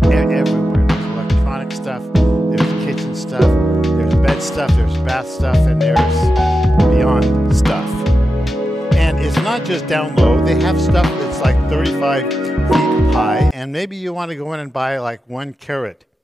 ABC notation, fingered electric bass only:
X:1
M:4/4
L:1/16
Q:"Swing 16ths" 1/4=71
K:D#phr
V:1 name="Fingered electric bass" clef=bass
z16 | D,,4 z2 D,,2 z D,, D,2 D,, z D,, =D,, | C,,4 z2 B,,,2 z2 C,,2 z4 | D,,4 z2 C,,2 z3 C,, z3 =D,, |]